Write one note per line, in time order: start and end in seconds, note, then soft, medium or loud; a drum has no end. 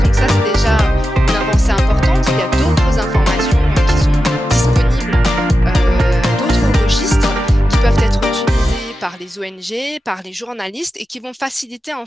0.00 0.20 A#3 medium
0.00 0.77 A#3 medium
0.00 0.20 D4 medium
0.00 0.77 D4 medium
0.00 0.20 G4 medium
0.00 2.74 G4 loud
0.00 0.20 A#4 medium
0.00 0.20 F5 loud
0.05 0.23 G2 loud
0.05 muted clean electric guitar stroke soft
0.05 kick loud
0.05 closed hi-hat medium
0.17 0.33 D4 medium
0.17 0.33 G4 medium
0.17 0.33 A#4 medium
0.17 closed hi-hat soft
0.29 0.39 G2 loud
0.29 0.69 A#3 medium
0.29 0.69 D4 medium
0.29 0.70 G4 medium
0.29 0.70 A#4 medium
0.29 0.70 D5 loud
0.29 snare medium
0.29 clap loud
0.29 closed hi-hat loud
0.42 muted clean electric guitar stroke medium
0.54 0.64 G1 loud
0.54 0.74 D4 medium
0.54 0.66 G4 medium
0.54 0.66 A#4 medium
0.54 open hi-hat medium
0.67 0.76 C#2 medium
0.67 muted clean electric guitar stroke medium
0.67 closed hi-hat medium
0.79 0.98 C2 loud
0.79 2.75 C3 medium
0.79 1.19 C4 loud
0.79 4.47 C4 medium
0.79 1.19 D#4 loud
0.79 0.99 D#4 medium
0.79 2.75 D#4 medium
0.79 1.19 G4 loud
0.79 0.91 G4 medium
0.79 1.19 C5 medium
0.79 0.90 C5 loud
0.79 1.19 D#5 loud
0.79 kick loud
0.79 closed hi-hat loud
0.91 muted clean electric guitar stroke soft
1.04 muted clean electric guitar stroke soft
1.04 closed hi-hat medium
1.16 1.26 C3 loud
1.16 1.27 D#4 soft
1.16 1.28 G4 medium
1.16 1.28 C5 medium
1.16 kick medium
1.28 1.69 C4 loud
1.28 1.69 D#4 medium
1.28 1.69 G4 loud
1.28 1.69 C5 loud
1.28 1.69 D#5 loud
1.28 snare loud
1.28 clap loud
1.28 closed hi-hat loud
1.41 1.52 D#4 medium
1.41 1.52 G4 medium
1.41 1.53 C5 medium
1.53 1.72 C2 medium
1.53 muted clean electric guitar stroke soft
1.53 kick medium
1.53 closed hi-hat medium
1.65 muted clean electric guitar stroke soft
1.78 2.18 C4 medium
1.78 2.18 D#4 medium
1.78 2.18 G4 medium
1.78 2.18 C5 medium
1.78 2.18 D#5 loud
1.78 muted clean electric guitar stroke soft
1.78 kick loud
1.78 closed hi-hat loud
1.90 2.00 C2 loud
1.90 muted clean electric guitar stroke medium
2.03 2.21 C3 loud
2.03 2.23 D#4 medium
2.03 2.15 G4 medium
2.03 2.14 C5 medium
2.03 kick medium
2.03 closed hi-hat medium
2.15 muted clean electric guitar stroke medium
2.15 closed hi-hat medium
2.27 2.37 C3 loud
2.27 2.68 C4 loud
2.27 2.68 D#4 medium
2.27 2.68 G4 medium
2.27 2.68 C5 medium
2.27 2.68 D#5 loud
2.27 snare medium
2.27 clap loud
2.27 closed hi-hat medium
2.40 muted clean electric guitar stroke soft
2.52 2.62 C2 loud
2.52 2.72 D#4 medium
2.52 2.64 G4 medium
2.52 2.64 C5 medium
2.52 open hi-hat medium
2.65 2.74 D#2 medium
2.65 muted clean electric guitar stroke soft
2.77 2.96 D2 loud
2.77 4.49 A3 medium
2.77 2.97 C4 loud
2.77 3.17 C4 loud
2.77 3.17 D4 loud
2.77 3.17 F4 medium
2.77 4.49 F4 loud
2.77 2.89 F4 loud
2.77 3.17 A4 medium
2.77 2.88 A4 loud
2.77 3.17 C5 loud
2.77 kick loud
2.77 closed hi-hat loud
2.90 muted clean electric guitar stroke soft
3.02 muted clean electric guitar stroke soft
3.02 closed hi-hat medium
3.14 3.24 D3 medium
3.14 3.26 C4 medium
3.14 3.26 F4 medium
3.14 3.26 A4 medium
3.14 kick medium
3.27 3.67 C4 loud
3.27 3.67 D4 medium
3.27 3.67 F4 medium
3.27 3.67 A4 medium
3.27 3.67 C5 loud
3.27 muted clean electric guitar stroke soft
3.27 snare loud
3.27 clap loud
3.27 closed hi-hat loud
3.39 3.51 C4 medium
3.39 3.51 F4 medium
3.39 3.51 A4 medium
3.51 3.70 D2 loud
3.51 kick medium
3.51 closed hi-hat medium
3.64 muted clean electric guitar stroke medium
3.76 4.17 C4 medium
3.76 4.17 D4 medium
3.76 4.17 F4 medium
3.76 4.17 A4 medium
3.76 4.17 C5 loud
3.76 muted clean electric guitar stroke medium
3.76 kick loud
3.76 closed hi-hat loud
3.89 3.98 D2 loud
3.89 4.00 C4 medium
3.89 4.00 F4 medium
3.89 4.01 A4 medium
4.01 4.20 D3 medium
4.01 muted clean electric guitar stroke soft
4.01 kick medium
4.01 closed hi-hat medium
4.14 muted clean electric guitar stroke medium
4.14 closed hi-hat soft
4.26 4.35 D3 loud
4.26 4.51 C4 loud
4.26 4.50 D4 medium
4.26 4.50 F4 medium
4.26 4.51 A4 medium
4.26 4.51 C5 loud
4.26 snare medium
4.26 clap loud
4.26 closed hi-hat medium
4.38 muted clean electric guitar stroke medium
4.51 4.60 A#1 loud
4.51 6.72 F3 medium
4.51 5.11 A#3 loud
4.51 8.44 A#3 medium
4.51 4.71 D4 medium
4.51 5.11 D4 medium
4.51 8.44 D4 medium
4.51 5.11 F4 medium
4.51 4.63 F4 loud
4.51 5.11 A#4 medium
4.51 4.62 A#4 loud
4.51 5.11 D5 loud
4.51 open hi-hat medium
4.63 4.73 B1 medium
4.63 muted clean electric guitar stroke soft
4.75 4.94 A#1 loud
4.75 4.95 D4 medium
4.75 4.88 F4 loud
4.75 4.87 A#4 loud
4.75 kick loud
4.75 closed hi-hat loud
4.88 muted clean electric guitar stroke medium
5.00 muted clean electric guitar stroke medium
5.00 closed hi-hat medium
5.13 5.22 A#2 loud
5.13 5.24 D4 medium
5.13 5.25 F4 medium
5.13 5.25 A#4 medium
5.13 kick medium
5.25 5.65 A#3 loud
5.25 5.65 D4 medium
5.25 5.65 F4 loud
5.25 5.65 A#4 medium
5.25 5.65 D5 loud
5.25 muted clean electric guitar stroke soft
5.25 snare loud
5.25 clap loud
5.25 closed hi-hat loud
5.37 5.49 D4 medium
5.37 5.49 F4 medium
5.37 5.50 A#4 medium
5.50 5.69 A#1 medium
5.50 muted clean electric guitar stroke soft
5.50 kick medium
5.50 closed hi-hat medium
5.62 muted clean electric guitar stroke medium
5.75 6.15 A#3 loud
5.75 6.15 D4 medium
5.75 6.15 F4 medium
5.75 6.15 A#4 medium
5.75 6.15 D5 loud
5.75 muted clean electric guitar stroke soft
5.75 kick loud
5.75 closed hi-hat loud
5.87 5.97 A#1 loud
5.87 muted clean electric guitar stroke medium
6.00 6.18 A#2 loud
6.00 6.19 D4 medium
6.00 6.12 F4 medium
6.00 6.11 A#4 medium
6.00 kick medium
6.00 closed hi-hat medium
6.12 muted clean electric guitar stroke soft
6.12 closed hi-hat soft
6.24 6.34 A#2 loud
6.24 6.64 A#3 loud
6.24 6.64 D4 medium
6.24 6.64 F4 medium
6.24 6.65 A#4 medium
6.24 6.65 C5 loud
6.24 snare loud
6.24 clap loud
6.24 closed hi-hat loud
6.37 muted clean electric guitar stroke soft
6.49 6.59 A#1 loud
6.49 6.69 D4 medium
6.49 6.61 F4 medium
6.49 6.60 A#4 loud
6.49 open hi-hat medium
6.61 6.71 G#1 medium
6.61 muted clean electric guitar stroke medium
6.74 6.93 G1 loud
6.74 7.14 A#3 loud
6.74 6.94 D4 medium
6.74 7.14 D4 loud
6.74 7.14 G4 medium
6.74 6.86 G4 loud
6.74 7.14 A#4 loud
6.74 6.85 A#4 loud
6.74 7.14 D5 loud
6.74 kick loud
6.74 closed hi-hat loud
6.86 muted clean electric guitar stroke soft
6.99 muted clean electric guitar stroke soft
6.99 closed hi-hat medium
7.11 7.21 G2 medium
7.11 7.22 D4 medium
7.11 7.23 G4 medium
7.11 7.23 A#4 medium
7.11 kick medium
7.23 7.64 A#3 loud
7.23 7.64 D4 medium
7.23 7.64 G4 medium
7.23 7.64 A#4 medium
7.23 7.64 D5 loud
7.23 snare loud
7.23 clap loud
7.23 closed hi-hat loud
7.36 7.47 D4 medium
7.36 7.48 G4 medium
7.36 7.48 A#4 loud
7.48 7.67 G1 medium
7.48 muted clean electric guitar stroke soft
7.48 kick medium
7.48 closed hi-hat medium
7.61 muted clean electric guitar stroke soft
7.73 8.13 A#3 medium
7.73 8.13 D4 medium
7.73 8.13 G4 medium
7.73 8.13 A#4 medium
7.73 8.13 D5 loud
7.73 muted clean electric guitar stroke medium
7.73 kick loud
7.73 closed hi-hat loud
7.85 8.00 G1 loud
7.85 muted clean electric guitar stroke soft
7.98 8.17 G2 loud
7.98 8.18 D4 medium
7.98 8.10 G4 medium
7.98 8.09 A#4 medium
7.98 kick medium
7.98 closed hi-hat medium
8.10 muted clean electric guitar stroke soft
8.10 closed hi-hat soft
8.22 8.47 A#3 loud
8.22 8.47 D4 medium
8.22 8.46 G4 medium
8.22 8.48 A#4 medium
8.22 8.48 D5 loud
8.47 8.71 C2 loud
8.47 8.71 C3 medium
8.47 8.71 C4 medium
8.47 8.62 D#4 medium
8.47 8.71 D#4 medium
8.47 8.71 G4 medium
8.47 8.63 G4 loud
8.47 8.71 C5 loud
8.47 8.63 C5 medium
8.47 kick loud
8.47 crash medium